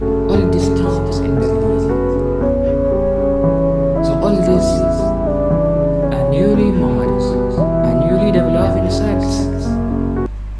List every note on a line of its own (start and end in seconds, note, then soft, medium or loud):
0.00 0.33 F#2 medium
0.00 0.08 C#3 soft
0.00 1.33 A3 soft
0.00 0.82 C#4 soft
0.00 1.85 F#4 soft
0.00 1.38 A4 medium
0.08 0.59 C#3 soft
0.34 2.37 F#2 soft
0.60 1.10 C#3 soft
0.85 2.37 C#4 soft
1.11 1.61 C#3 soft
1.37 2.37 A3 soft
1.37 1.92 A4 medium
1.63 2.14 C#3 soft
1.89 2.39 F#4 soft
1.89 2.41 B4 medium
2.16 2.40 C#3 soft
2.41 4.45 E2 soft
2.41 3.99 C#5 medium
2.67 3.16 C#3 soft
2.92 4.95 G3 soft
3.18 3.68 C#3 soft
3.44 5.47 E3 soft
3.70 4.19 C#3 soft
3.95 5.98 E4 soft
3.95 5.28 E5 loud
4.21 4.71 C#3 soft
4.47 6.50 E2 soft
4.73 5.23 C#3 soft
4.99 6.50 G3 soft
5.24 5.75 C#3 soft
5.24 6.05 D5 medium
5.50 6.51 E3 soft
5.76 6.26 C#3 soft
6.02 6.53 C#4 soft
6.02 6.54 C#5 medium
6.28 6.53 C#3 soft
6.54 8.57 E2 soft
6.54 7.61 B4 medium
6.80 7.30 B2 soft
7.06 8.57 G3 soft
7.31 7.82 B2 soft
7.57 8.58 E3 soft
7.57 9.65 E5 medium
7.83 8.34 B2 soft
8.09 8.59 B3 soft
8.35 8.60 B2 soft
8.61 10.26 F#2 soft
8.87 9.38 C#3 soft
9.13 10.26 C#4 soft
9.39 9.89 C#3 soft
9.65 10.26 A#3 soft
9.91 10.26 C#3 soft
10.16 10.26 F#4 soft